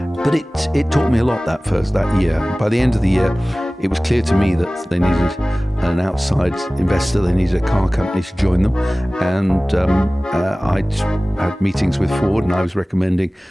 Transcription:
Already playing: F2
0.16 C4 F4 A4
0.54 D#2
0.89 A#3 D#4 G4
1.26 A#3 D#4 G4
1.66 G#1
2.01 C4 D#4 G#4
2.37 C4 D#4 G#4
2.79 A#1
3.13 A#3 C#4 F4
3.51 A#3 C#4 F4
3.91 D#2
4.26 A#3 D#4 G4
4.62 A#3 D#4 G4
5.00 G#1 C#4 D#4 G#4
5.38 G#1 C4 D#4 G#4
5.77 C4 D#4 G#4
6.13 C#2
6.49 C#4 F4 G#4
6.70 C#2
6.86 C2 C#4 F4 G#4
7.06 A#1
7.27 A1
7.61 C#4 E4 A4
7.98 C#4 E4 A4
8.38 B1
8.74 B3 D#4 F#4
9.10 B3 D#4 F#4
9.49 C#2
9.85 C#4 F4 G#4
10.23 C#4 F4 G#4
10.62 G#1
10.97 C4 D#4 G#4
11.35 C4 D#4 G#4
11.74 C#2
12.08 C#4 F4 G#4
12.46 C#4 F4 G#4

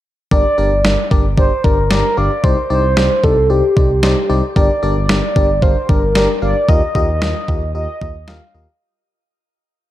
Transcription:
0.31 G1 D4 G4 A#4 D5, kick
0.58 G1 D4 G4 A#4 D5
0.71 G1
0.84 G1 D4 G4 A#4 D5, snare
1.11 G1 D4 G4 A#4 D5, kick
1.24 G1
1.37 G1 D4 G4 A#4 C5 D5, kick
1.64 G1 D4 G4 A#4 D5, kick
1.78 G1
1.91 G1 D4 G4 A#4 D5, snare
2.17 G1 D4 G4 A#4 D5 F5
2.44 C2 D#4 G4 C5 D5, kick
2.70 C2 D#4 G4 C5 D5
2.84 C2
2.97 C2 D#4 G4 C5 D5, snare
3.23 C2 D#4 G4 A4 C5 D5, kick
3.37 C2
3.50 C2 D#4 G4 C5 D5
3.76 C2 D#4 G4 C5 D5, kick
3.90 C2
4.03 C2 D#4 G4 C5 D5, snare
4.30 C2 D#4 G4 C5 D5
4.56 G1 D4 G4 A#4 D5, kick
4.83 G1 D4 G4 A#4 D5
4.96 G1
5.09 G1 D4 G4 A#4 D5, snare
5.36 G1 D4 G4 A#4 D5, kick
5.49 G1
5.62 G1 D4 G4 A#4 C5 F5, kick
5.89 G1 D4 G4 A#4 D5, kick
6.02 G1
6.15 G1 D4 G4 A#4 D5, snare
6.42 G1 D4 G4 A#4 D5 F5
6.69 D#2 F4 G4 A#4 D#5, kick
6.95 D#2 F4 G4 A#4 D#5, kick
7.08 D#2
7.21 D#2 F4 G4 A#4 D#5, snare
7.48 D#2 F4 G4 A#4 D#5, kick
7.61 D#2
7.75 D#2 F4 G4 A#4 D#5
8.01 D#2 F4 G4 A#4 D#5, kick
8.15 D#2
8.28 D#2 F4 G4 A#4 D#5 F5, snare
8.54 D#2 F4 G4 A#4 D#5

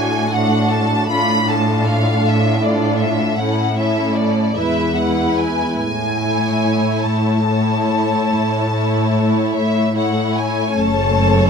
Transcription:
Already playing: A2 A3 D4 F#4 A4 G#5
0.32 A3 D4 F#4 A4 F#5
0.70 A5
1.09 A2 A3 D4 F4 A4 B5
1.48 A3 D4 F4 A4 A5
1.86 F5
2.24 A2 E5
2.62 A3 D4 F4 A4 D5
2.98 E5
3.36 A2 A3 C#4 E4 A4 F#5
3.77 A3 C#4 E4 A4 E5
4.15 D5
4.56 E2 G#3 E4 B4 E5
4.94 G#3 E4 B4 F#5
5.38 G#5
5.78 A2 G#5
6.21 A3 E4 C#5
7.03 A2 A5
7.45 A3 E4
7.49 E4 C#5
8.31 A2
8.71 A3 E4 C#5
9.54 A2 E5
9.94 A3 E4 C#5 F#5
10.36 G#5
10.76 F#1 F#2 A3 C#4 A4 C#5 A5

